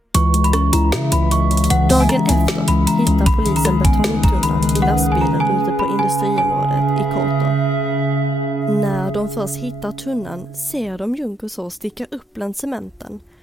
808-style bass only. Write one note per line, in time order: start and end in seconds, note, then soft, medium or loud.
0.15 0.71 C#2 loud
0.73 0.94 C#2 loud
0.92 1.11 C#3 loud
1.12 1.68 C#2 loud
1.70 1.89 C#2 loud
1.90 2.09 C#2 loud
2.29 2.47 C#2 loud
2.68 2.86 C#2 loud
3.07 3.25 C#2 loud